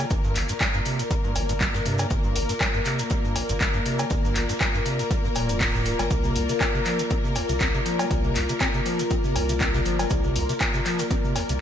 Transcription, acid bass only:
0.11 G2
0.24 G2
0.36 G1
0.49 G2
0.61 G3
0.74 G2
0.86 C3
0.99 G2
1.11 G3
1.24 G2
1.36 G1
1.49 G2
1.61 G3
1.74 G2
1.86 C3
1.99 D3
2.11 G2
2.24 G2
2.36 G1
2.49 G2
2.61 G3
2.74 G2
2.86 C3
2.99 G2
3.11 G3
3.24 G2
3.36 G1
3.49 G2
3.61 G3
3.74 G2
3.86 C3
3.99 D3
4.11 G2
4.24 G2
4.36 G1
4.49 G2
4.61 G3
4.74 G2
4.86 C3
4.99 G2
5.11 G3
5.24 G2
5.36 A#2
5.49 F2
5.61 A#2
5.74 A2
5.86 G2
5.99 G3
6.11 C3
6.24 C3
6.36 C2
6.49 C3
6.61 C4
6.74 C3
6.86 F3
6.99 C3
7.11 C4
7.24 C3
7.36 C2
7.49 C3
7.61 C4
7.74 C3
7.86 F3
7.99 G3
8.11 C3
8.24 C3
8.36 C2
8.49 C3
8.61 C4
8.74 C3
8.86 F3
8.99 C3
9.11 C4
9.24 C3
9.36 C2
9.49 C3
9.61 C4
9.74 C3
9.86 F3
9.99 G3
10.11 C3
10.24 C3
10.36 C2
10.49 C3
10.61 C4
10.74 C3
10.86 F3
10.99 C3
11.11 C4
11.24 C3
11.36 C2
11.49 C3

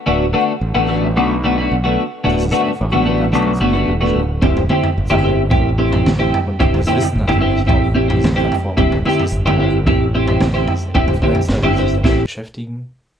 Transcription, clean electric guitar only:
0.06 D3 A3 B3 F#4
0.33 D3 A3 B3 F#4
0.75 D3 A3 B3 F#4
0.88 D3 A3 B3 F#4
1.16 D3 A3 B3 F#4
1.44 D3 A3 B3 F#4
1.58 D3 A3 B3 F#4
1.84 D3 A3 B3 F#4
2.24 D3 A3 B3 F#4
2.51 D3 A3 B3 F#4
2.92 D3 A3 B3 F#4
3.05 D3 A3 B3 F#4
3.32 D3 A3 B3 F#4
3.60 D3 A3 B3 F#4
3.73 D3 A3 B3 F#4
4.01 D3 A3 B3 F#4
4.42 C4 E4 G4 C5
4.70 C4 E4 G4 C5
5.10 C4 E4 G4 C5
5.23 C4 E4 G4 C5
5.50 C4 E4 G4 C5
5.78 C4 E4 G4 C5
5.92 C4 E4 G4 C5
6.19 C4 E4 G4 C5
6.60 C4 E4 G4 C5
6.87 C4 E4 G4 C5
7.28 C4 E4 G4 C5
7.41 C4 E4 G4 C5
7.67 C4 E4 G4 C5
7.95 C4 E4 G4 C5
8.08 C4 E4 G4 C5
8.36 C4 E4 G4 C5
8.77 C4 E4 G4 C5
9.06 C4 E4 G4 C5
9.46 C4 E4 G4 C5
9.59 C4 E4 G4 C5
9.86 C4 E4 G4 C5
10.14 C4 E4 G4 C5
10.27 C4 E4 G4 C5
10.54 C4 E4 G4 C5
10.95 C4 E4 G4 C5
11.23 C4 E4 G4 C5
11.63 C4 E4 G4 C5
11.78 C4 E4 G4 C5
12.04 C4 E4 G4 C5

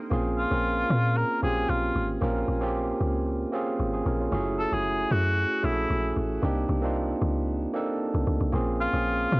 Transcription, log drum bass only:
0.11 A#1
0.51 A#1
0.90 A#2
1.43 A#1
1.69 A#1
1.95 G#1
2.22 A#1
2.48 A#1
3.01 C#2
3.80 G#1
4.06 A#1
4.32 F#1
4.72 F#1
5.11 F#2
5.64 A#1
5.90 A#1
6.16 A1
6.43 C2
6.69 C2
7.22 C#2
8.15 C2
8.27 C#2
8.41 C2
8.53 A#1
8.93 A#1
9.32 A#2

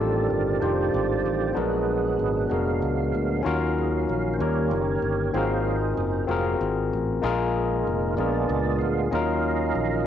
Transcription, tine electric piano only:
Already playing: A2 D4 D#4 F4 G4 A4
0.60 D4 D#4 F4 G4
0.64 C5
1.53 A#2 B3 D4 F#4 G#4 A#4
2.50 B3 D4 F#4 G#4 A#4
3.43 D#3 C#4 D#4 F4 F#4 A#4
4.38 D#3 A#3 C#4 D#4 G4 A#4
5.34 G#2 C4 F4 F#4 G#4 A#4
6.27 C4 F4 F#4 G#4 A#4
7.22 A#2 A#3 D#4 F4 G#4 A#4
8.16 A#2 B3 D4 F4 G#4
8.20 A#4
9.11 D#3 C#4 D#4 F4 F#4
9.15 A#4

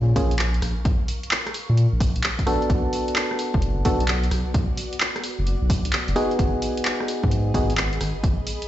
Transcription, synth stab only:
Already playing: A#3 C#4 F4 G#4
0.16 A#3 C#4 F4 G#4
2.47 B3 D4 F#4 A4
3.85 B3 D4 F#4 A4
6.16 B3 D#4 F#4 G#4
7.54 B3 D#4 F#4 G#4

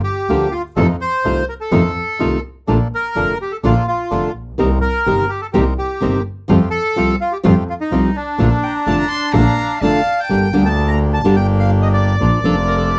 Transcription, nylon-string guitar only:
0.30 D3 F3 A#3 D4 G4
0.76 C3 D#3 A3 C4 F4
1.25 C3 D#3 A3 C4 F4
1.71 C3 D#3 A3 C4 F4
2.19 C3 D#3 A3 C4 F4
2.67 D3 A3 D4 F4
3.16 D3 A3 D4 F4
3.63 D3 A3 D4 F4
4.11 D3 A3 D4 F4
4.58 C3 D#3 A#3 C4 G4
5.06 C3 D#3 A#3 C4 G4
5.54 C3 D#3 A#3 C4 G4
6.01 C3 D#3 A#3 C4 G4
6.48 F3 G3 C4 F4
6.96 F3 G3 C4 F4
7.43 F3 G3 C4 F4
7.92 F3 G3 C4 F4
8.38 D3 A3 D4 F4
8.87 D3 A3 D4 F4
9.34 D3 A3 D4 F4
9.83 D3 A3 D4 F4
10.29 D3 G3 A#3 D4 G4
10.53 D3 G3 A#3 D4 G4
11.24 D3 G3 A#3 D4 G4
12.21 F3 A#3 D4 F4
12.44 F3 A#3 D4 F4

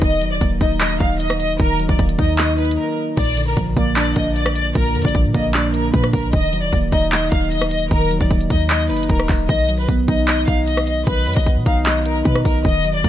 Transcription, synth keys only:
0.02 D#3
0.21 F#3
0.41 A#3
0.61 D#4
0.81 D#5
1.00 D#4
1.60 D#3
1.79 F#3
1.99 A#3
2.19 D#4
2.38 D#5
2.58 D#4
3.17 A#2
3.37 D3
3.57 F3
3.77 A#3
3.96 D4
4.16 A#3
4.75 A#2
4.95 D3
5.15 F3
5.34 A#3
5.54 D4
5.74 A#3
6.33 D#3
6.53 F#3
6.73 A#3
6.92 D#4
7.12 D#5
7.32 D#4
7.91 D#3
8.11 F#3
8.30 A#3
8.50 D#4
8.70 D#5
8.90 D#4
9.49 D#3
9.69 F#3
9.88 B3
10.08 D#4
10.28 D#5
10.48 D#4
11.07 D#3
11.27 F#3
11.46 B3
11.66 D#4
11.86 D#5
12.06 D#4
12.65 D#3
12.85 F#3
13.04 A#3

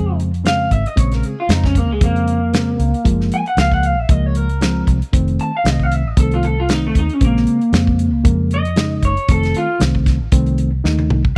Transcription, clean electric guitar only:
Already playing: G#4
0.46 F5
0.72 E5
0.87 D#5
0.99 C#5
1.13 A#4
1.25 G#4
1.40 F4
1.51 D#4
1.65 C#4
1.77 A#3
1.92 G#3
2.04 A#3
3.34 G#5
3.48 F#5
3.59 F5
3.73 F#5
3.85 F5
4.00 E5
4.11 D#5
4.26 C#5
4.37 A#4
5.41 A5
5.57 F5
5.68 D#5
5.83 F5
5.94 E5
6.07 D#5
6.20 A4
6.34 F4
6.45 A4
6.60 F4
6.72 D#4
6.87 A3
6.99 D#4
7.14 C#4
7.25 A#3
8.54 D#5
9.05 C#5
9.31 A4
9.57 F4

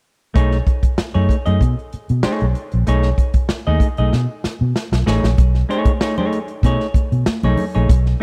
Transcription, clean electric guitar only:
0.34 A3 D#4 G#4 C#5
1.14 A3 D#4 G#4 C#5
1.46 A3 D#4 G#4 D#5
2.23 A3 D#4 G#4 C#5
2.87 A3 D#4 G#4 C#5
3.67 A3 D#4 G#4 D#5
3.98 A3 D#4 G#4 D#5
5.06 A3 D#4 G#4 C#5
5.69 A3 D#4 G#4 C#5
6.01 A3 D#4 G#4 C#5
6.18 A3 D#4 G#4 C#5
6.64 A3 D#4 G#4 C#5
7.44 A3 D#4 G#4 C#5
7.75 A3 D#4 G#4 C#5

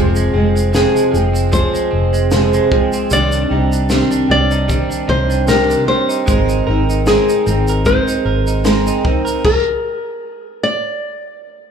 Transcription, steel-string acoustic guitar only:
Already playing: F2 C3 F3 G#3 C4 G#4
0.34 F3 G#3 C4 G#4
0.73 F2 C3 F3 G#3 C4 G#4
1.13 F3 G#3 C4 G#4
1.52 F3 G#3 C4 G#4
2.31 F2 C3 F3 G#3 C4 G#4
2.71 F3 G#3 C4 G#4
3.10 C3 D#3 C4 D4 G4
3.50 C4 D4 G4
3.89 C3 D#3 C4 D4 G4
4.29 C4 D4 G4
4.68 D#3 C4 D4 G4
5.48 C3 D#3 C4 D4 G4
5.86 C4 D4 G4
6.27 G#3 C4 D#4 A#4
6.66 C4 D#4 A#4
7.06 G#3 C4 D#4 A#4
7.46 C4 D#4 A#4
7.85 G#3 C4 D#4 A#4
8.64 G#3 C4 D#4 A#4
9.02 C4 D#4 A#4

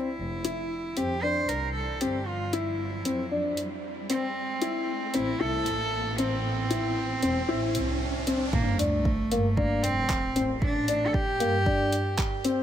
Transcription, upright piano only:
0.45 E4
0.97 C4
1.23 D4
2.01 C4
2.53 E4
3.05 C4
3.31 D4
4.10 C4
4.62 E4
5.14 C4
5.40 E4
6.18 C4
6.70 E4
7.23 C4
7.49 E4
8.27 C4
8.79 D4
9.31 A#3
9.57 D4
10.36 C4
10.88 D4
11.40 A#3
11.66 D4
12.45 C4

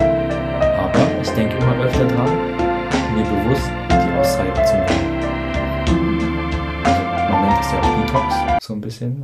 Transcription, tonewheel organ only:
Already playing: E3 A#3 C4 G4
0.94 F3 G3 C4 G4
1.93 F3 A#3 D4 G4
2.00 F4
3.89 F3 A3 C4 A4
4.88 E3 A#3 C4 G4
5.86 A3 C4 D4 C5
7.81 F3 B3 D4 G4

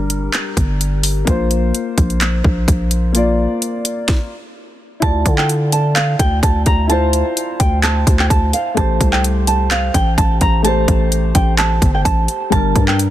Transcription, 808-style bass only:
Already playing: G1
0.57 G1
1.27 A#1
1.98 A#1
2.44 A#1
2.68 A#1
5.02 D2
5.26 D3
6.19 D2
6.43 D2
6.66 D2
7.60 D2
8.07 D2
8.30 D2
8.77 A1
9.01 C2
9.94 A1
10.18 A1
10.41 A1
10.88 A1
11.35 A1
11.82 G1
12.05 A1
12.52 G1
12.76 G2

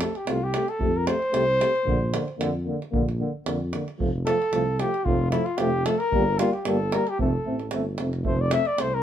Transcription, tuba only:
0.27 C2
0.79 F2
1.33 C2
1.86 A#1
2.39 F2
2.92 A#1
3.46 F2
4.00 F1
4.52 C2
5.05 F1
5.59 F1
6.13 G1
6.67 G1
7.20 F1
7.47 A1
7.72 G1
8.00 F1
8.26 F1
8.81 C2

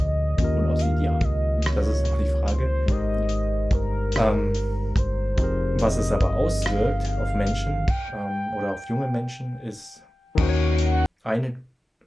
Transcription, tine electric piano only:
Already playing: A#2 D3 F3 G#4 C5
0.37 D#3 A#3 C#4
0.42 F4 G4 A#4
2.86 G#3 D#4 G4
2.91 A#4 C5
5.36 F3 C4 D#4
5.40 G4 G#4 A#4
10.35 D#3 C#4 D#4
10.41 F#4 C5
10.49 C#5

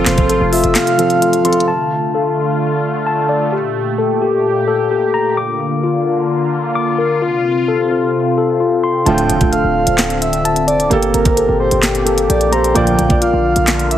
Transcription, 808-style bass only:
0.06 F1
0.29 A1
0.41 F1
0.64 F1
9.06 D1
9.29 D1
9.64 D1
9.87 D1
10.68 F1
10.80 D1
10.91 G1
11.14 G1
11.49 G1
11.72 G1
12.29 A#1
12.76 A#1
12.99 A#1
13.33 A#1
13.56 A#1

